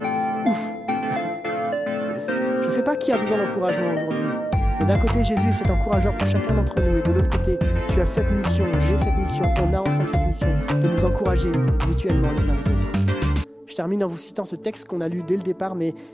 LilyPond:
<<
  \new Staff \with { instrumentName = "Soft synth lead" } { \time 4/4 \key g \minor \tempo 4 = 107 g''8. f''8. g''8 f''8 f''8 d''4 | c''2~ c''8 d''8 ees''4 | g''8. f''8. g''8 f''8 f''8 d''4 | c''2~ c''8 c''8 d''4 |
g''8. f''8. g''8 f''8 d''8 c''4 | bes'2.~ bes'8 r8 | }
  \new Staff \with { instrumentName = "Analog polysynth" } { \time 4/4 \key g \minor <a c' d' f' a'>4 r8 <a c' d' f' a'>16 <a c' d' f' a'>8 r16 <a c' d' f' a'>8 r16 <a c' d' f' a'>8 r16 | <bes c' ees' g' bes'>8. r8. <bes c' ees' g' bes'>16 <bes c' ees' g' bes'>8 r16 <bes c' ees' g' bes'>8 r16 <bes c' ees' g' bes'>8 r16 | <bes d' f' g' bes'>8. r8. <bes d' f' g' bes'>16 <bes d' f' g' bes'>8 r16 <bes d' f' g' bes'>8 r16 <bes d' f' g' c''>8 r16 | <a c' ees' f' a'>8. r8. <a c' ees' f' c''>16 <a c' ees' f' a'>8 r16 <a c' ees' f' a'>8 r16 <a c' ees' f' a'>16 <a c' d' f' a'>8~ |
<a c' d' f' a'>4 r8 <a c' d' f' a'>16 <a c' d' f' a'>8 r16 <a c' d' f' a'>8 r16 <a c' d' f' c''>8 r16 | <bes c' ees' g' bes'>8. r8. <bes c' ees' g' bes'>16 <bes c' ees' g' c''>16 <g bes d' g' bes'>8 <g bes d' g' bes'>8 r16 <g bes d' g' c''>8 r16 | }
  \new Staff \with { instrumentName = "FM bass" } { \clef bass \time 4/4 \key g \minor r1 | r1 | g,,8 g,8 g,,8 g,8 g,,8 g,8 g,8 c,8 | f,,8 f,8 f,,8 f,8 f,,8 f,8 f,8 d,8~ |
d,8 d8 d,8 d8 d,8 d8 d8 g,,8 | c,8 c8 c,8 c8 g,,8 g,8 g,8 d,8 | }
  \new DrumStaff \with { instrumentName = "Drums" } \drummode { \time 4/4 r4 r4 r4 r4 | r4 r4 r4 r4 | <hh bd>8 hh16 bd16 <hc hh>8 hh8 <hh bd>8 <hh bd>8 <hc hh>8 hh8 | <hh bd>8 hh16 bd16 <hc hh>8 <hh bd>8 <hh bd>8 <hh bd>8 <hc hh>8 hh8 |
<hh bd>8 hh16 bd16 <hc hh>8 hh8 <hh bd>8 <hh bd>8 <hc hh>8 hh8 | <hh bd>8 hh16 bd16 <hc hh>8 <hh bd>8 <hh bd>8 <hh bd>8 <hh sn>16 sn16 <hho sn>16 sn16 | }
>>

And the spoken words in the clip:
Ouf Je ne sais pas qui a besoin d'encouragement aujourd'hui, mais d'un côté, Jésus est cet encourageur pour chacun d'entre nous, et de l'autre côté, tu as cette mission, j'ai cette mission, on a ensemble cette mission de nous encourager mutuellement les uns les autres. Je termine en vous citant ce texte qu'on a lu dès le départ, mais